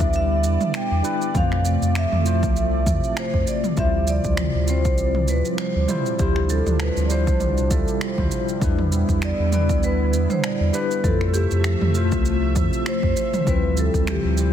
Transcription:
Already playing: D3 G3 B3 D4 E4 B4 D5 E5
0.00 D2, kick, shaker
0.13 E5, shaker
0.44 E2, shaker
0.61 mid tom, shaker
0.74 G5, finger snap, shaker
0.91 E2
1.03 G3 D4 E4 B4, shaker
1.22 shaker
1.33 F2 C3 F3 A3 C4 F4 C5 F5, kick, mid tom, shaker
1.52 finger snap
1.65 shaker
1.82 F2, shaker
1.95 E5, finger snap, shaker
2.12 F2, mid tom
2.23 A3 E4 F4, shaker
2.27 C5
2.43 C2, kick, shaker
2.56 shaker
2.87 F2, kick, mid tom, shaker
3.04 shaker
3.17 C5, finger snap, shaker
3.34 F2, kick
3.47 D5, shaker
3.64 mid tom, shaker
3.76 D2 F3 G3 E4 F4 E5, kick, shaker
3.80 C5
4.07 D5, shaker
4.24 D2, kick, shaker
4.37 finger snap, mid tom, shaker
4.55 D2
4.66 G3 C4 E4 F4 C5, shaker
4.85 C2, kick, shaker
4.98 shaker
5.15 mid tom
5.28 D2 B4, shaker
5.45 shaker
5.58 C5, finger snap, shaker
5.76 D2
5.88 G3 E4 F4 C5, mid tom, shaker
6.06 shaker
6.18 D2 G3 D4 E4 F4 G4, kick, shaker
6.22 C5
6.36 finger snap
6.49 A4, shaker
6.66 D2, mid tom, shaker
6.80 B4, finger snap, shaker
6.97 D2, shaker
7.05 D5
7.09 G3 E4 F4 C5, shaker
7.27 C2, kick, shaker
7.40 mid tom, shaker
7.57 shaker
7.70 D2 G3 E4 F4 A4 E5, kick, shaker
7.88 shaker
8.01 G3 E4 F4 C5 D5, finger snap, shaker
8.18 D2 G3 E4 F4 C5, kick, mid tom
8.31 shaker
8.48 shaker
8.60 E2 D3 G3 B3 D4 E4, kick, shaker
8.64 B4
8.79 mid tom
8.92 shaker
9.09 E2, kick, shaker
9.22 D5, finger snap, shaker
9.39 E2
9.51 G3 D4 E4 B4 D5, mid tom, shaker
9.69 D2, kick, shaker
9.83 B4, shaker
10.13 E2, shaker
10.30 C5, mid tom, shaker
10.44 finger snap, shaker
10.60 E2
10.73 G3 D4 E4 B4, shaker
10.91 shaker
11.02 F2 C3 F3 A3 E4 F4 A4 E5, kick, mid tom, shaker
11.07 C5
11.21 finger snap
11.28 A4
11.34 G4, shaker
11.51 F2, shaker
11.64 finger snap, shaker
11.81 F2, mid tom
11.93 A3 F4 C5 E5, shaker
12.12 C2, kick, shaker
12.25 shaker
12.56 F2, kick, mid tom, shaker
12.73 shaker
12.86 C5, finger snap, shaker
13.03 F2, kick
13.17 shaker
13.34 mid tom, shaker
13.44 D2 G3 E4 F4, kick, shaker
13.48 C4 B4
13.77 A4, shaker
13.94 D2, kick, shaker
14.07 G4, finger snap, mid tom, shaker
14.24 D2
14.36 F3 G3 E4, shaker
14.40 C5

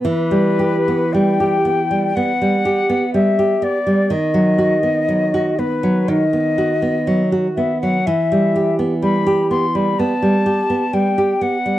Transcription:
0.04 E3 B4
0.31 G3
0.59 G4
0.88 B3
1.13 G3 G5
1.40 G4
1.65 B3
1.91 G3
2.15 B3 F#5
2.41 G3
2.65 G4
2.90 B3
3.14 G3 E5
3.39 G4
3.62 B3 D5
3.87 G3
4.10 D#3 D#5
4.34 F#3
4.58 F#4
4.83 B3
5.08 F#3
5.34 F#4
5.59 B3 B4
5.83 F#3
6.08 D#3 D#5
6.33 B3
6.58 F#4
6.82 B3
7.07 F#3
7.32 F#4
7.56 B3 E5
7.81 F#3 F#5
8.06 E3 E5
8.32 G3
8.56 G4
8.79 B3
9.02 G3 B5
9.27 G4
9.50 B3 C6
9.75 G3 B5
9.99 B3 A5
10.22 G3
10.46 G4
10.70 B3
10.93 G3 G5
11.18 G4
11.41 B3 F#5
11.66 G3

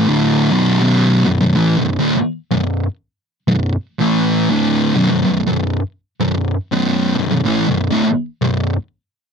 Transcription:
0.07 D2 A2 D3
0.51 B1 F#2 B2
0.81 B1 F#2 B2
1.26 B1 F#2
1.40 B1 F#2
1.55 A2 E3
1.78 B1 F#2
1.99 D2 A2
2.15 muted distorted electric guitar stroke
2.51 B1 F#2
3.48 B1 F#2
3.99 A2 E3 A3
4.51 D2 A2 D3
4.95 B1 F#2
5.10 B1 F#2
5.25 B1 F#2
5.47 B1 F#2
6.20 B1 F#2
6.72 B1 F#2 B2
7.16 B1 F#2
7.31 B1 F#2
7.46 A2 E3
7.68 B1 F#2
7.91 D2 A2
8.05 muted distorted electric guitar stroke
8.42 B1 F#2

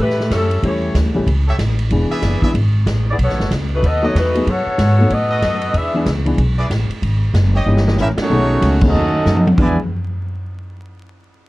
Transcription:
Already playing: A2
0.01 A3 E4 G4 B4
0.10 snare
0.20 snare
0.30 F#2 C#4 E4 G4 A4, kick, snare, hi-hat pedal, ride
0.51 ride
0.62 E2 E3 G3 A3 C#4 E4 G4 C#5, kick, ride
0.94 D2, kick, snare, hi-hat pedal, ride
1.05 C#2
1.15 A1 E3 G3 A3 C#4 G4
1.26 C#2, kick, ride
1.48 G4 A4 C#5 E5
1.58 A1, kick, snare, hi-hat pedal, ride
1.79 ride
1.90 E1 E3 G#3 B3 D4 G#4, kick, ride
2.10 G#4 B4 D5 E5, muted upright bass stroke
2.22 F#1, kick, snare, hi-hat pedal, ride
2.42 E3 G#3 B3 D4 E4 G#4 B4 D5 E5, muted upright bass stroke, kick
2.54 G#1, kick, ride
2.86 A1, kick, snare, hi-hat pedal, ride
3.10 B3 E4 G#4 D5
3.18 B1, kick, ride
3.23 B3 F#4 A4 C#5
3.29 A1, snare
3.39 F#1, snare
3.51 C#2, kick, snare, hi-hat pedal, ride
3.75 A3 D#4 F#4 B4
3.82 D#2 B3 F#4 A4 D#5, kick, ride
4.02 F#3 A3 B3 D#4 F#4 A4 B4 C#5 D#5
4.15 E2 A3 D#4 F#4 B4, kick, snare, hi-hat pedal, ride
4.35 F#3 A3 B3 D#4 G#4, ride
4.47 F#2 B3 F#4 A4 C#5, kick, ride
4.66 muted upright bass stroke
4.78 G#2, kick, snare, hi-hat pedal, ride
4.98 F#3 A3 B3 D#4 A4
5.10 A2 B3 F#4 A4 D#5, kick, ride
5.30 F#4 A4 B4 D#5
5.42 F#2, kick, snare, hi-hat pedal, ride
5.61 ride
5.73 E2 D4 G#4 B4 E5, kick, ride
5.94 E3 G#3 B3 D4 G#4
6.06 C#2, kick, snare, hi-hat pedal, ride
6.26 E3 G#3 B3 D4 G#4, ride
6.38 B1, kick, ride
6.58 E4 G#4 B4 D5
6.70 A1, kick, snare, hi-hat pedal, ride
6.89 muted upright bass stroke, ride
7.02 G#1, kick, ride
7.33 F#1, kick, snare, hi-hat pedal, ride
7.55 G4 C#5 D#5
7.66 G1 E3 A#3 C#4 D#4 G4
7.77 snare
7.88 snare
7.98 A1 A#3 C#4 E4 G4 E5, snare, hi-hat pedal
8.02 A#4
8.17 F#3 A3 C#4, muted upright bass stroke, snare, ride
8.21 A3 D#4 F#4 C#5
8.30 B1 D#3 A3 B3 C#4 G#4
8.62 C#2, kick, hi-hat pedal, ride
8.81 D#3 F#3 A3 B3 C#4 D#4 G#4, kick, crash
8.87 C#4 F#4 A4 D#5
8.93 D#2
9.25 F#2, snare, hi-hat pedal
9.37 high tom
9.47 high tom
9.58 E2 E3 G#3 B3 D4 E4 G#4 B4 D5 G#5, kick, floor tom, crash

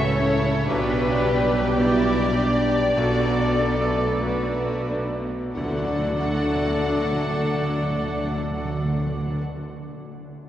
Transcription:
Already playing: A1 C#2 A2 C#3 A3 C#4 F#4 A4 B4 C#5 E5
0.14 A3 C#4 E4 A4 C#5
0.67 B1 B2 G3 D4 G4 B4 D5
1.24 G3 D4 G4 D5
1.78 B1 B2 E4 G4 D5
2.37 G3 D4 D5
2.95 B1 B2 A3 B3 F#4 A4 D5
3.57 A3 D4 A4 B4 D5
4.21 B1 B2 B3 F#4 B4
4.89 A3 D4 D5
5.54 D2 D3 F#3 A3 D4 F#4 A4 D5 F#5, tam-tam
5.63 D3
5.70 D3 A3
5.78 D3 D4
5.85 D3 D5
5.92 D3
5.99 D3
6.06 D3
6.13 D3
6.20 D3
6.27 D3
6.35 D3
6.49 D3
6.56 D3
6.63 D3
6.70 D3
6.76 D3
6.83 D3
6.89 D3
6.96 D3
7.11 D3
7.18 D3
7.25 D3
7.32 D3
7.40 D3
7.47 D3
7.54 D3
7.62 D3
7.68 D3
7.76 D3
7.83 D3
7.90 D3
7.96 D3
8.03 D3
8.10 D3
8.17 D3
8.24 D3
8.31 D3
8.37 D3
8.44 D3
8.51 D3
8.58 D3
8.65 D3
8.72 D3
8.79 D3
8.85 D3
8.92 D3
8.99 D3
9.05 D3
9.12 D3
9.20 D3
9.27 D3
9.34 D3

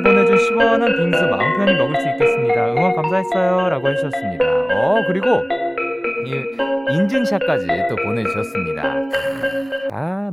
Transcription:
Already playing: A#2
0.05 A#3 A#4
0.33 A#4
0.59 B3 C#4 C#5
0.87 B4
1.12 F3 B3 B4
1.40 F#4
1.67 B3 C#4 C#5
1.94 F5
2.20 A#3 A#4
2.26 A#1
2.49 F#5
2.75 B3 F#4 F#5
3.04 A#5
3.31 F4 F5
3.58 C#5
3.85 B3 C#4 C#5
4.13 F5
4.40 B3 B4
4.69 C#5
4.95 B3 C#4 C#5
5.23 B4
5.50 C#3 F4 F5
5.78 A#4
6.04 A#3 B3 A#4
6.32 A#4
6.58 C#4 C#5
6.87 C#5
7.12 B3 C#4 C#5
7.41 B4
7.69 C#3 F4 F5
7.98 A#4
8.25 A#3 B3 A#4
8.55 A#4
8.83 C#4 C#5
9.13 C#5
9.41 B3 C#4 C#5
9.72 C#5

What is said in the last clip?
보내준 시원한 빙수 마음 편히 먹을 수 있겠습니다. 응원 감사했어요. 라고 해주셨습니다. 어, 그리고 이 인증샷까지 또 보내주셨습니다. 아,